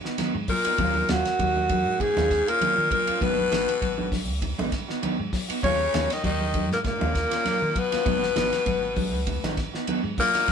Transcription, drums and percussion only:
0.05 snare soft
0.18 snare soft
0.18 ride bell medium
0.18 high conga medium
0.48 kick medium
0.48 open hi-hat medium
0.65 ride bell medium
0.78 kick loud
0.78 ride bell medium
0.78 low conga medium
0.95 high conga medium
1.09 snare medium
1.09 ride bell medium
1.09 high conga medium
1.25 snare soft
1.25 ride bell medium
1.39 kick medium
1.39 ride bell medium
1.39 low conga medium
1.56 high conga medium
1.69 kick medium
1.69 ride bell medium
1.69 high conga medium
2.00 kick medium
2.00 ride bell medium
2.00 low conga medium
2.17 snare soft
2.17 high conga medium
2.31 kick medium
2.31 snare soft
2.31 ride bell medium
2.48 ride bell medium
2.61 ride bell medium
2.61 high conga medium
2.91 kick medium
2.91 ride bell medium
2.91 high conga medium
3.07 ride bell medium
3.21 kick loud
3.21 ride bell soft
3.21 low conga medium
3.38 high conga medium
3.52 snare medium
3.52 ride bell medium
3.52 high conga medium
3.69 ride bell medium
3.82 kick medium
3.82 ride bell medium
3.98 high conga medium
4.12 kick medium
4.12 snare soft
4.12 open hi-hat medium
4.12 high conga medium
4.42 kick medium
4.42 ride bell medium
4.42 low conga medium
4.59 high conga loud
4.72 kick medium
4.72 snare soft
4.72 ride bell medium
4.90 snare soft
5.03 ride bell medium
5.03 high conga medium
5.33 kick medium
5.33 snare soft
5.33 open hi-hat medium
5.50 ride bell medium
5.63 kick medium
5.63 ride bell medium
5.63 low conga medium
5.94 snare medium
5.94 ride bell medium
5.94 high conga medium
6.10 snare soft
6.10 ride bell medium
6.24 kick medium
6.24 ride bell soft
6.24 low conga medium
6.41 high conga medium
6.54 kick medium
6.54 ride bell medium
6.54 high conga medium
6.72 snare soft
6.84 kick medium
6.84 snare soft
6.84 ride bell soft
6.84 low conga medium
7.01 high conga loud
7.15 kick medium
7.15 snare soft
7.15 ride bell medium
7.31 snare soft
7.31 ride bell medium
7.45 snare soft
7.45 ride bell medium
7.45 high conga medium
7.76 kick medium
7.76 ride bell medium
7.92 snare soft
7.92 ride bell medium
8.06 kick loud
8.06 ride bell soft
8.06 low conga medium
8.23 snare soft
8.36 snare medium
8.36 ride bell medium
8.36 high conga medium
8.53 snare soft
8.53 ride bell soft
8.66 kick medium
8.66 ride bell medium
8.66 low conga medium
8.96 kick medium
8.96 open hi-hat medium
8.96 high conga medium
9.27 kick medium
9.27 ride bell medium
9.27 low conga medium
9.44 snare soft
9.44 high conga loud
9.57 kick medium
9.57 snare soft
9.57 ride bell medium
9.75 snare soft
9.87 ride bell medium
9.87 high conga medium
10.18 kick medium
10.18 open hi-hat medium
10.18 high conga medium
10.35 snare soft
10.35 ride bell medium
10.48 kick loud
10.48 ride bell medium

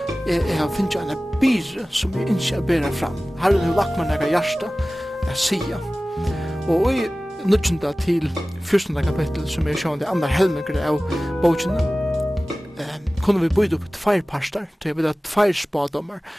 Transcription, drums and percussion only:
0.07 cross-stick loud
0.07 closed hi-hat medium
0.41 kick medium
0.41 closed hi-hat medium
0.75 closed hi-hat medium
0.97 closed hi-hat soft
1.10 closed hi-hat medium
1.33 kick medium
1.44 cross-stick medium
1.44 closed hi-hat medium
1.78 closed hi-hat medium
2.03 kick medium
2.13 closed hi-hat medium
2.48 closed hi-hat medium
2.70 closed hi-hat soft
2.82 cross-stick loud
2.82 closed hi-hat medium
3.17 closed hi-hat medium
3.51 kick loud
3.51 crash medium
3.86 closed hi-hat medium
4.09 kick medium
4.21 cross-stick loud
4.21 closed hi-hat medium
4.54 closed hi-hat medium
4.79 kick medium
4.89 closed hi-hat medium
5.23 kick medium
5.23 closed hi-hat medium
5.47 closed hi-hat soft
5.59 cross-stick loud
5.59 closed hi-hat medium
5.93 closed hi-hat medium
6.27 kick loud
6.27 closed hi-hat medium
6.48 closed hi-hat soft
6.61 closed hi-hat medium
6.85 kick medium
6.96 cross-stick loud
6.96 closed hi-hat medium
7.30 open hi-hat soft
7.55 kick medium
7.65 kick medium
7.65 closed hi-hat medium
7.99 kick medium
7.99 closed hi-hat medium
8.35 cross-stick loud
8.35 closed hi-hat medium
8.69 closed hi-hat medium
9.03 kick loud
9.03 closed hi-hat medium
9.38 closed hi-hat medium
9.61 kick medium
9.72 cross-stick loud
9.72 closed hi-hat medium
10.06 closed hi-hat medium
10.31 kick medium
10.40 closed hi-hat medium
10.74 kick medium
10.74 closed hi-hat medium
10.98 closed hi-hat soft
11.10 cross-stick loud
11.10 closed hi-hat medium
11.45 closed hi-hat medium
11.79 kick loud
11.79 closed hi-hat medium
12.14 closed hi-hat medium
12.37 kick medium
12.48 cross-stick loud
12.48 closed hi-hat medium
12.82 closed hi-hat medium
13.07 kick medium
13.17 kick medium
13.17 closed hi-hat medium
13.50 kick medium
13.50 closed hi-hat medium

